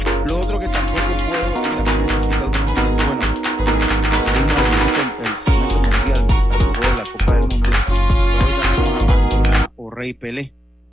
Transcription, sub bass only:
Already playing: F#1
0.29 F#1
0.65 F#1
0.96 F#1
1.41 F#1
1.78 G#1
2.09 G#1
2.46 G#1
2.77 G#1
3.22 G#1
3.58 G#1
3.89 G#1
4.26 G#1
4.57 G#1
5.70 F#1
6.07 F#1
6.38 F#1
6.83 F#1
7.19 F#1
7.50 F#1
7.87 F#1
8.18 F#1
8.63 F#1
9.00 G#1
9.31 G#1

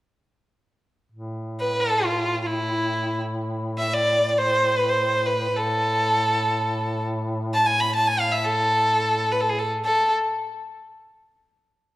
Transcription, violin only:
1.60 B4
1.80 A4
2.05 F4
2.42 F4
2.46 E4
3.78 E5
3.93 D5
4.28 D5
4.38 C5
4.78 B4
4.89 C5
5.26 B4
5.57 A4
7.54 A5
7.66 G#5
7.80 B5
7.96 A5
8.08 G#5
8.20 F5
8.32 E5
8.44 A4
9.32 B4
9.40 A4
9.49 G#4
9.59 A4
9.85 A4

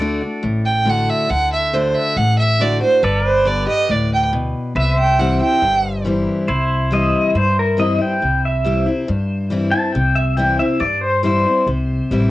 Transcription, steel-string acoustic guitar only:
0.00 D3 A3 D4 F#4
0.21 D4 F#4
0.43 A2
0.85 D3 A3 D4 F#4
1.29 D3
1.73 D3 A3 D4 F#4
2.18 A2
2.60 D3 A3 D4 F#4
2.81 D4 F#4
3.03 G2
3.45 D3 G3 B3 G4
3.67 B3 G4
3.89 A2
4.33 B2
4.76 C3
5.19 E3 G3 C4 E4
5.41 C4 E4
5.62 G2
6.05 E3 G3 C4 E4
6.48 C3
6.91 E3 G3 C4 E4
7.35 G2
7.77 E3 G3 C4 E4
7.98 C4 E4
8.22 C3
8.64 E3 G3 C4 E4
8.86 C4 E4
9.08 G2
9.50 E3 G3 C4 E4
9.73 C4 E4
9.95 C3
10.37 E3 G3 C4 E4
10.59 C4 E4
10.80 G2
11.23 E3 G3 C4 E4
11.46 C4 E4
11.67 C3
12.11 E3 G3 C4 E4

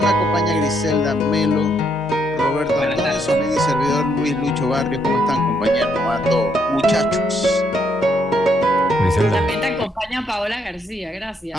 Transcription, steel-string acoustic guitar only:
0.01 G#2 D#4
0.61 D#4
0.90 G#3
1.20 B4
1.51 D#4
1.79 D#3
2.09 D#4
2.40 A#4
2.69 A#2
2.99 D#4
3.28 G3
3.58 D#3
3.89 B3
4.17 F#4
4.47 D#3
4.77 B3
5.05 G#3
5.35 E3
5.65 B3
5.94 E4
6.23 E3
6.54 B3
6.83 G#3
7.11 F#3
7.43 E4
7.73 A#4
8.01 C#3
8.32 E4
8.61 C#4
8.89 D#3
9.22 D#4
9.51 A#4
9.80 A#2

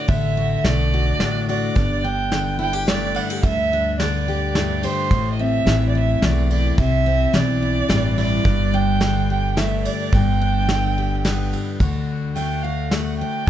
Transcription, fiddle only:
Already playing: D5
0.09 E5
0.64 D5
1.49 D5
2.04 G5
2.61 G5
2.89 D5
3.16 F#5
3.44 E5
3.99 D5
4.84 C5
5.32 D#5
5.40 E5
5.89 D5
5.97 E5
6.24 D5
6.52 D5
6.80 E5
7.35 D5
8.19 D5
8.74 G5
9.30 G5
9.58 E5
9.85 D5
10.14 G5
12.35 G5
12.63 F5
12.92 F#5
13.19 G5
13.46 A5

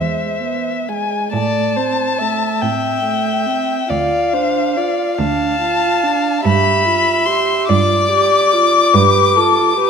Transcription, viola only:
Already playing: G#3
0.42 B3
0.88 G#3
1.32 A3
1.76 C4
2.20 A3
2.63 C4
3.05 A3
3.47 C4
3.89 F4
4.33 D4
4.76 F4
5.19 D4
5.61 F4
6.03 D4
6.45 G4
6.85 F4
7.26 G4
7.68 F4
8.11 G4
8.53 F4
8.94 G4
9.36 F4
9.77 G4

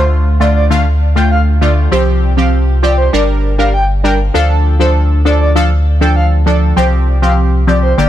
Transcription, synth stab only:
Already playing: D3 A3 F4
0.40 D3 A3 F4
0.70 D3 A3 F4
1.16 D3 A3 F4
1.61 D3 A3 F4
1.91 F3 C4 G4
2.37 F3 C4 G4
2.83 F3 C4 G4
3.13 G3 D4 A#4
3.58 G3 D4 A#4
4.04 G3 D4 A#4
4.34 F3 D4 A4
4.79 F3 D4 A4
5.25 F3 D4 A4
5.55 F3 D4 A4
6.01 F3 D4 A4
6.46 F3 D4 A4
6.76 F3 C4 G4
7.22 F3 C4 G4
7.67 F3 C4 G4
7.98 D3 A#3 G4

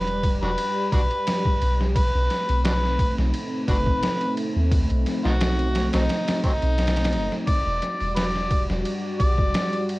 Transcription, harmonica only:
Already playing: B4
0.42 D4 F#4 B4
0.93 D4 F#4 B4
1.96 B4
2.65 D4 F#4 B4
3.69 D4 F#4 B4
5.25 B3 D#4 F#4
5.94 F#3 C4 D#4
6.45 F#3 C4 D#4
7.48 D5
8.16 B4 D5
9.20 D5

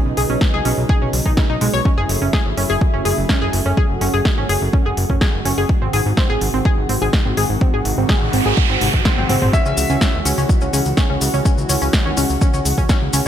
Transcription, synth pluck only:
0.17 G#4
0.30 C#4
0.54 G#4
0.65 C#4
0.89 G#4
1.02 C#4
1.26 D#4
1.37 C#3
1.50 D#4
1.61 G#3
1.74 C#5
1.85 C#4
1.98 G#4
2.22 C#4
2.33 G#4
2.57 C#4
2.70 G#4
2.94 C#4
3.05 G#4
3.29 C#4
3.42 G#4
3.66 C#4
3.77 G#4
4.01 C#4
4.14 G#4
4.38 C#4
4.49 G#4
4.73 C#4
4.86 G#4
5.10 C#4
5.21 G#4
5.45 C#4
5.58 G#4
5.82 C4
5.93 G#4
6.17 C4
6.30 G#4
6.54 C4
6.65 G#4
6.89 C4
7.02 G#4
7.26 C4
7.37 G#4
7.61 C4
7.74 G#4
7.98 C4
8.09 G#4
8.33 C4
8.46 G#4
8.70 C4
8.81 C3
9.06 C4
9.18 C4
9.29 C4
9.42 C4
9.53 C#4
9.66 C#4
9.90 C#4
10.02 C#4
10.25 C#4
10.38 C#4
10.62 C#4
10.73 C#4
10.97 C#4
11.10 C#4
11.34 C#4
11.45 C#4
11.69 C#4
11.82 C#4
12.06 C#4
12.17 C#4
12.41 C#4
12.54 C#4
12.78 C#4
12.89 C#4
13.13 C#4

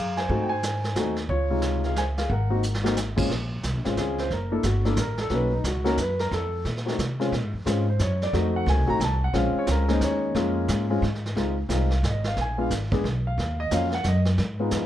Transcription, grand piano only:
Already playing: G#4 F5
0.17 C5 G#5
0.29 A3 C4 D#4 F#4
0.42 G5
0.49 C5 G#5
0.95 A3 C4 D#4 F#4
1.29 F4 C#5
1.50 C3 G#3 D#4 F4
1.86 G#4 F5
1.98 C5 G#5
2.18 G#4 F5
2.31 A#4 F#5
2.50 A#3 C4 D#4 F#4
2.84 A#3 C4 D#4 F#4
3.16 A#2 G#3 C4 C#4 F4
3.84 G#3 C4 C#4 F4
3.99 G#4
4.20 C5
4.33 A#4
4.51 A#3 D4 E4 A4
4.65 F#4
4.84 A#3 D4 E4 A4
5.00 A#4
5.21 A4
5.30 A#3 C#4 D#4 F#4 B4
5.53 D#4
5.67 F#4
5.84 A#3 C#4 D#4 F#4 A#4
6.01 B4
6.20 A#4
6.34 A4
6.86 A3 C4 D#4 F#4
7.20 G#3 C4 C#4 F4
7.65 G#3 C4 C#4 F4
7.90 C5
8.02 C#5
8.23 D5
8.33 A3 C4 D#4 F#4 D#5
8.56 F#5
8.69 G#5
8.86 A3 C4 D#4 F#4 A#5
9.04 A5
9.24 F#5
9.33 G#3 C4 C#4 F4 F5
9.59 C#5
9.71 A#4
9.88 G#3 A#3 C#4 D#4 C5
10.04 C#5
10.35 G#3 A#3 C#4 F4
10.90 G#3 C4 C#4 F4
11.35 G#3 C4 D#4 F4
11.69 G#3 C4 D#4 F4 F5
12.07 D#5
12.28 F5
12.41 G#5
12.58 G#3 B3 D4 F4 F5
12.92 G#3 B3 D4 G#4
13.27 F5
13.60 D#5
13.71 F#3 A#3 C#4 F4 F5
13.90 F5
13.95 F#5
14.08 D#5
14.59 G#3 B3 D#4 F4

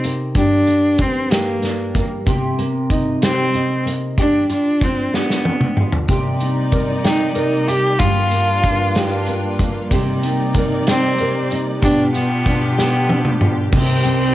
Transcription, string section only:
6.09 C3 G3 A#3 D#4 D5
8.00 G2 G3 D4 F4
9.91 C3 D#4 D5
11.83 B2 B3 D4 F4 G4
13.74 C2 C3 D#3 G3 G4

